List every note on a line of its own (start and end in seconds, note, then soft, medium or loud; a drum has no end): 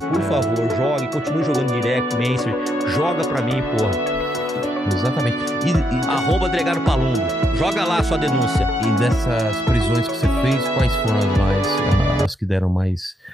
0.00 1.27 E3 medium
0.00 1.26 A3 medium
0.00 0.12 C#4 medium
0.00 12.04 F#4 medium
0.00 0.15 F#5 loud
0.00 closed hi-hat soft
0.13 0.64 E4 medium
0.13 0.20 C#5 loud
0.13 1.28 E5 loud
0.13 closed hi-hat soft
0.42 0.65 F#1 medium
0.42 closed hi-hat medium
0.56 closed hi-hat soft
0.70 1.20 E4 medium
0.70 0.74 A4 medium
0.70 closed hi-hat soft
0.84 0.90 F#4 medium
0.98 1.21 F#1 medium
0.98 1.04 E4 medium
0.98 closed hi-hat medium
1.12 1.19 C#5 medium
1.12 closed hi-hat soft
1.27 5.76 D3 medium
1.27 1.51 D4 medium
1.27 1.33 C#5 medium
1.27 2.40 D5 loud
1.27 closed hi-hat soft
1.35 7.36 B3 medium
1.41 1.47 C#5 medium
1.54 1.77 B1 medium
1.54 2.04 B3 medium
1.54 1.64 F#4 loud
1.54 closed hi-hat medium
1.68 1.75 D5 medium
1.68 closed hi-hat soft
1.82 1.89 D5 loud
1.82 closed hi-hat soft
2.10 2.33 B1 medium
2.10 2.36 B3 medium
2.10 closed hi-hat medium
2.25 closed hi-hat soft
2.39 2.88 D4 medium
2.39 2.42 C#5 loud
2.39 3.45 C#5 loud
2.39 closed hi-hat soft
2.53 2.58 B4 medium
2.66 2.89 B1 medium
2.66 2.72 F#4 medium
2.66 closed hi-hat medium
2.80 2.86 D5 medium
2.80 closed hi-hat soft
2.94 3.44 D4 medium
2.94 3.00 C#5 medium
2.94 closed hi-hat soft
3.08 3.14 C#5 medium
3.22 3.45 B1 medium
3.22 3.31 F#4 medium
3.22 closed hi-hat medium
3.37 3.43 D5 medium
3.37 closed hi-hat soft
3.43 3.51 F#5 medium
3.51 3.75 D4 medium
3.51 3.57 D5 loud
3.51 4.63 E5 loud
3.51 closed hi-hat soft
3.78 4.01 B1 medium
3.78 4.28 B3 medium
3.78 closed hi-hat medium
3.93 closed hi-hat soft
4.06 4.10 C#5 loud
4.06 closed hi-hat soft
4.20 4.27 B4 medium
4.34 4.57 B1 medium
4.34 4.60 B3 medium
4.34 4.40 F#4 medium
4.34 closed hi-hat medium
4.48 4.54 D5 medium
4.48 closed hi-hat soft
4.62 5.12 D4 medium
4.62 4.68 C#5 medium
4.62 5.76 D5 loud
4.62 closed hi-hat soft
4.76 4.82 C#5 loud
4.91 5.13 B1 medium
4.91 4.99 F#4 medium
4.91 closed hi-hat medium
5.04 5.11 D5 medium
5.04 closed hi-hat soft
5.19 5.68 D4 medium
5.19 5.25 D5 medium
5.19 closed hi-hat soft
5.47 5.69 B1 medium
5.47 closed hi-hat medium
5.61 closed hi-hat soft
5.74 10.23 E3 medium
5.74 5.99 E4 medium
5.74 5.81 C#5 loud
5.74 6.88 F#5 loud
5.74 kick medium
5.74 closed hi-hat soft
5.89 10.23 A3 medium
6.02 6.26 A1 medium
6.02 6.51 C#4 medium
6.02 closed hi-hat medium
6.17 closed hi-hat soft
6.30 6.34 A4 loud
6.30 kick loud
6.30 closed hi-hat soft
6.45 6.51 F#4 medium
6.58 6.82 A1 medium
6.58 6.83 C#4 medium
6.58 6.65 E4 medium
6.58 closed hi-hat medium
6.72 6.79 C#5 medium
6.72 closed hi-hat soft
6.86 7.35 E4 medium
6.86 6.92 A4 medium
6.86 8.01 E5 loud
6.86 kick loud
6.86 closed hi-hat soft
7.00 7.07 A4 loud
7.14 7.37 A1 medium
7.14 7.23 E4 loud
7.14 closed hi-hat medium
7.29 7.35 C#5 medium
7.29 closed hi-hat soft
7.42 7.92 E4 medium
7.42 7.49 C#5 loud
7.42 kick loud
7.42 closed hi-hat soft
7.72 7.94 A1 medium
7.72 closed hi-hat medium
7.86 closed hi-hat soft
7.98 8.24 E4 medium
7.98 8.02 A4 loud
7.98 9.12 F#5 loud
7.98 kick medium
7.98 closed hi-hat soft
8.13 8.19 F#4 medium
8.27 8.50 A1 medium
8.27 8.76 C#4 medium
8.27 8.33 E4 medium
8.27 closed hi-hat medium
8.41 8.47 C#5 medium
8.41 closed hi-hat soft
8.55 8.61 A4 medium
8.55 kick loud
8.55 closed hi-hat soft
8.69 8.75 A4 medium
8.83 9.06 A1 medium
8.83 9.08 C#4 medium
8.83 8.92 E4 loud
8.83 closed hi-hat medium
8.96 9.03 C#5 medium
8.96 closed hi-hat soft
9.11 9.61 E4 medium
9.11 9.17 C#5 loud
9.11 10.21 E5 loud
9.11 kick loud
9.11 closed hi-hat soft
9.39 9.62 A1 medium
9.39 closed hi-hat medium
9.53 closed hi-hat soft
9.67 10.17 E4 medium
9.67 9.71 A4 loud
9.67 kick loud
9.67 closed hi-hat soft
9.81 9.87 F#4 medium
9.95 10.18 A1 medium
9.95 10.01 E4 medium
9.95 closed hi-hat medium
10.09 10.15 C#5 medium
10.09 closed hi-hat soft
10.23 12.26 D3 medium
10.23 10.49 C#4 loud
10.23 10.29 D5 medium
10.23 11.33 E5 loud
10.23 kick loud
10.23 closed hi-hat soft
10.37 12.26 B3 medium
10.37 10.43 D5 loud
10.51 10.75 G#1 medium
10.51 11.01 B3 medium
10.51 10.60 G#4 loud
10.51 closed hi-hat medium
10.65 10.72 G#5 medium
10.65 closed hi-hat soft
10.77 12.26 G#4 loud
10.77 10.86 G#5 loud
10.77 kick loud
10.77 closed hi-hat soft
11.03 12.26 B4 medium
11.08 11.31 G#1 medium
11.08 11.33 B3 medium
11.08 closed hi-hat medium
11.21 closed hi-hat soft
11.35 11.86 D4 medium
11.35 11.39 D5 loud
11.35 12.26 D5 loud
11.35 kick loud
11.35 closed hi-hat soft
11.50 11.56 B4 loud
11.64 11.86 G#1 loud
11.64 11.70 G#4 medium
11.64 closed hi-hat medium
11.77 11.84 G#5 medium
11.77 closed hi-hat soft
11.91 12.26 D4 medium
11.91 11.98 D5 medium
11.91 kick loud
11.91 closed hi-hat soft
12.06 12.12 D5 medium
12.19 12.26 G#4 loud
12.19 closed hi-hat medium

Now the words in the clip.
Por É. favor, jogue. Continue jogando direct, message. Joga pra mim, porra. Exatamente. E, e, Arroba delegado Palumbo. Joga lá a sua denúncia. e dessas prisões que você fez, quais foram as mais. as que deram mais